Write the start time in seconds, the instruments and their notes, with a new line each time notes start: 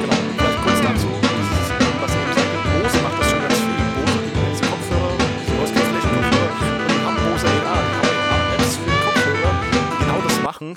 0.00 steel-string acoustic guitar A3 B3 F#4, ride
0.10 upright bass A2, steel-string acoustic guitar D3 F#3 A3 B3 F#4, snare, ride
0.29 upright bass A2, steel-string acoustic guitar A3 B3 F#4, ride
0.38 upright bass C3, steel-string acoustic guitar F#3 A3 B3, tenor saxophone D4, kick, ride
0.42 steel-string acoustic guitar F#4
0.57 steel-string acoustic guitar A3 B3 F#4, tenor saxophone E4, kick, ride
0.66 upright bass F#1, steel-string acoustic guitar D3 F#3 A3 B3 F#4, tenor saxophone D4, snare
0.85 steel-string acoustic guitar A3 B3, muted upright bass stroke, floor tom
0.95 upright bass G1, steel-string acoustic guitar G2 D3 E3 G3 B3 E4, kick, ride
1.13 steel-string acoustic guitar E3 G3 B3 E4, ride
1.23 upright bass D2, steel-string acoustic guitar G2 D3 E3 G3 B3 E4, tenor saxophone D4, snare, ride
1.41 upright bass D2, steel-string acoustic guitar E3 G3 B3 E4, tenor saxophone E4, ride
1.51 upright bass F2, steel-string acoustic guitar E3 G3 B3 E4, tenor saxophone D4, kick, ride
1.69 steel-string acoustic guitar E3 G3 B3 E4, tenor saxophone B3, kick, ride
1.80 upright bass D2, steel-string acoustic guitar G2 D3 E3 G3 B3 E4, tenor saxophone D4, snare, ride
1.98 steel-string acoustic guitar E3 G3 B3 E4, tenor saxophone E4, muted upright bass stroke, ride
2.08 upright bass G1, steel-string acoustic guitar G2 D3 E3 G3 B3 E4, tenor saxophone D4, kick, ride
2.26 steel-string acoustic guitar E3 G3 B3 E4, tenor saxophone B3, muted upright bass stroke, ride
2.35 upright bass D2, steel-string acoustic guitar G2 D3 E3 G3 B3 E4, tenor saxophone D4, snare, ride
2.54 upright bass D2, steel-string acoustic guitar E3 G3 B3 E4, tenor saxophone E4, ride
2.65 upright bass F2, steel-string acoustic guitar E3 G3 B3 E4, tenor saxophone D4, kick, ride
2.83 steel-string acoustic guitar E3 G3 B3 E4, tenor saxophone B3, kick, ride
2.92 upright bass D2, steel-string acoustic guitar G2 D3 E3 G3 B3 E4, tenor saxophone D4, snare, ride
3.11 steel-string acoustic guitar E3 G3 B3 E4, tenor saxophone E4, ride
3.21 upright bass C2, steel-string acoustic guitar C3 E3 A3 E4 G4, tenor saxophone D4, kick, ride
3.40 steel-string acoustic guitar A3 E4 G4, tenor saxophone B3, ride
3.49 upright bass G2, steel-string acoustic guitar C3 E3 A3 E4 G4, tenor saxophone C4, snare, ride
3.69 upright bass G2, steel-string acoustic guitar A3 E4 G4, ride
3.78 upright bass A2, steel-string acoustic guitar E3 A3 E4 G4, kick, ride
3.96 steel-string acoustic guitar A3 E4 G4, muted upright bass stroke, kick, ride
4.06 upright bass G2, steel-string acoustic guitar C3 E3 A3 E4 G4, snare, ride
4.24 steel-string acoustic guitar A3 E4 G4, muted upright bass stroke, ride
4.34 upright bass G1, steel-string acoustic guitar G2 D3 E3 G3 B3 G4, kick, ride
4.52 steel-string acoustic guitar E3 G3 B3 G4, ride
4.63 upright bass D2, steel-string acoustic guitar G2 D3 E3 G3 B3 G4, snare, ride
4.81 upright bass D2, steel-string acoustic guitar E3 G3 B3 G4, ride
4.89 upright bass F2, steel-string acoustic guitar E3 G3 B3 G4, kick, ride
5.08 steel-string acoustic guitar E3 G3 B3 G4, kick, ride
5.19 upright bass D2, steel-string acoustic guitar G2 D3 E3 G3 B3 G4, snare, ride
5.37 steel-string acoustic guitar E3 G3 B3 G4, ride
5.47 upright bass C2, steel-string acoustic guitar C3 E3 A3 E4 G4, kick, ride
5.66 steel-string acoustic guitar A3 E4 G4, ride
5.74 upright bass G2, steel-string acoustic guitar C3 E3 A3 E4 G4, tenor saxophone D4, snare, ride
5.93 upright bass G2, steel-string acoustic guitar A3 E4 G4, tenor saxophone E4, ride
6.03 upright bass A2, steel-string acoustic guitar E3 A3 E4 G4, tenor saxophone D4, kick, ride
6.22 steel-string acoustic guitar A3 E4 G4, tenor saxophone B3, kick, ride
6.31 upright bass G2, steel-string acoustic guitar C3 E3 A3 E4 G4, tenor saxophone D4, snare, ride
6.49 steel-string acoustic guitar A3 E4 G4, tenor saxophone E4, ride
6.60 upright bass C2, steel-string acoustic guitar C3 E3 A3 E4 G4, tenor saxophone D4, kick, ride
6.78 steel-string acoustic guitar A3 E4 G4, tenor saxophone B3, ride
6.88 upright bass G2, steel-string acoustic guitar C3 E3 A3 E4 G4, tenor saxophone D4, snare, ride
7.06 upright bass G2, steel-string acoustic guitar A3 E4 G4, tenor saxophone E4, ride
7.16 upright bass A2, steel-string acoustic guitar E3 A3 E4 G4, tenor saxophone D4, kick, ride
7.35 steel-string acoustic guitar A3 E4 G4, tenor saxophone B3, muted upright bass stroke, kick, ride
7.44 upright bass G2, steel-string acoustic guitar C3 E3 A3 E4 G4, tenor saxophone D4, snare, ride
7.63 steel-string acoustic guitar A3 E4 G4, tenor saxophone E4, ride
7.73 upright bass G1, steel-string acoustic guitar G2 D3 E3 G3 B3 E4, tenor saxophone D4, kick, ride
7.92 steel-string acoustic guitar E3 G3 B3 E4, tenor saxophone B3, muted upright bass stroke, ride
8.01 upright bass D2, steel-string acoustic guitar G2 D3 E3 G3 B3 E4, tenor saxophone D4, snare, ride
8.21 upright bass D2, steel-string acoustic guitar E3 G3 B3 E4, ride
8.31 upright bass F2, steel-string acoustic guitar E3 G3 B3 E4, kick, ride
8.49 steel-string acoustic guitar E3 G3 B3 E4, kick, ride
8.58 upright bass D2, steel-string acoustic guitar G2 D3 E3 G3 B3 E4, snare, ride
8.76 steel-string acoustic guitar E3 G3 B3 E4, muted upright bass stroke, ride
8.88 upright bass G1, steel-string acoustic guitar G2 D3 E3 G3 B3 E4, tenor saxophone D5, kick, ride
9.06 steel-string acoustic guitar E3 G3 B3 E4, ride
9.15 upright bass D2, steel-string acoustic guitar G2 D3 E3 G3 B3 E4, tenor saxophone B4, snare, ride
9.33 upright bass D2, steel-string acoustic guitar E3 G3 B3 E4, tenor saxophone A4, ride
9.42 upright bass F2, steel-string acoustic guitar E3 G3 B3 E4, tenor saxophone G4, kick, ride
9.61 steel-string acoustic guitar E3 G3 B3 E4, tenor saxophone A4, kick, ride
9.71 upright bass D2, steel-string acoustic guitar G2 D3 E3 G3 B3 E4, tenor saxophone G4, snare, ride
9.89 steel-string acoustic guitar E3 G3 B3 E4, tenor saxophone E4, ride
10.00 upright bass D2, steel-string acoustic guitar D3 F#3 A3 B3 F#4, tenor saxophone D4, kick, ride
10.18 steel-string acoustic guitar A3 B3 F#4, tenor saxophone E4, muted upright bass stroke, ride
10.28 upright bass A2, steel-string acoustic guitar D3 F#3 A3 B3 F#4, tenor saxophone F#4, snare, ride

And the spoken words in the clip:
Genau. Vielleicht kurz Mhm, dazu, mhm. dieses, ähm, was ihr eben sagtet, Bose macht das schon ganz viel. Bose, die machen ja diese Kopfhörer, diese Noise. Cancellation Kopfhörer und die haben Bose AR, die haben AR-Apps für die Kopfhörer, die genau das machen.